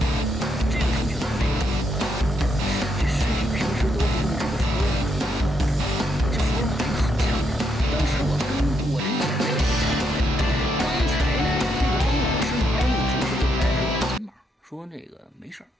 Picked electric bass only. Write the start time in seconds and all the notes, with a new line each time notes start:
0.01 D1
0.22 D1
0.41 D1
0.61 D1
0.81 D1
1.02 D1
1.23 D1
1.41 D1
1.61 G1
1.82 G1
2.01 G1
2.21 G1
2.41 G1
2.61 G1
2.81 G1
3.01 E1
3.21 D1
3.41 D1
3.60 D1
3.81 D1
4.01 D1
4.20 D1
4.41 D1
4.60 A1
4.80 G1
5.01 G1
5.22 G1
5.40 G1
5.60 G1
5.80 G1
6.00 G1
6.20 E1
6.40 D1
6.59 D1
6.80 D1
7.00 D1
7.20 D1
7.40 D1
7.59 D1
7.80 D1
8.00 G1
8.20 G1
8.40 G1
8.60 G1
9.60 D1
9.80 D1
10.00 D1
10.20 D1
10.40 C2
10.80 D1
11.00 D2
11.20 D1
11.41 D1
11.61 F#1
11.80 D1
12.01 A1
12.21 D1
12.40 D1
12.61 A1
12.81 C2
13.00 C2
13.21 C2
13.42 C2
13.62 A1
14.01 C2